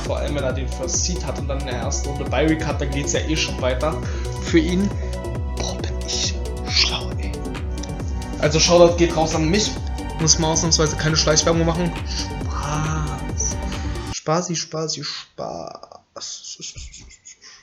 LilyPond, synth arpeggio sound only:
\new Staff \with { instrumentName = "Synth arpeggio sound" } { \clef bass \time 4/4 \key b \minor \tempo 4 = 136 b,16 fis16 ais,16 b,16 r16 b,16 fis16 ais,16 b,16 r16 b,16 fis16 ais,16 b,16 r16 b,16 | fis16 ais,16 b,16 r16 b,16 fis16 ais,16 b,16 r16 b,16 fis16 ais,16 b,16 r16 b,16 fis16 | ais,16 b,16 r16 b,16 fis16 ais,16 b,16 r16 b,16 fis16 ais,16 b,16 r16 b,16 fis16 ais,16 | b,16 r16 b,16 fis16 ais,16 b,16 r16 b,16 fis16 ais,16 d16 r16 b16 b,16 b,16 b,16 |
r16 g,16 d16 eis,16 g,16 r16 g,16 d16 eis,16 g,16 r16 g,16 d16 eis,16 g,16 r16 | g,16 d16 eis,16 g,16 r16 g,16 d16 eis,16 g,16 r16 g,16 d16 eis,16 g,16 r16 g,16 | d16 eis,16 g,16 r16 g,16 d16 eis,16 g,16 r16 g,16 d16 eis,16 g,16 r16 g,16 d16 | eis,16 g,16 r16 g,16 d16 eis,16 g,16 r16 g,16 d16 g16 g16 r16 g,16 bes,16 g,16 | }